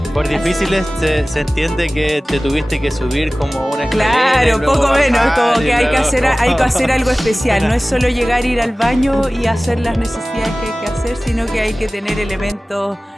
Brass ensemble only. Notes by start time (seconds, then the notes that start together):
0.05 E3 B3 E4
1.27 E3 B3 E4
1.68 A3 E4 A4
2.81 A3 E4 A4
3.31 A3 E4 A4
4.54 A3 E4 A4
4.95 A3 E4 A4
6.07 A3 E4 A4
7.80 A3 E4 A4
8.21 E3 B3 E4
9.34 E3 B3 E4
9.84 E3 B3 E4
11.07 E3 B3 E4
11.48 E3 B3 E4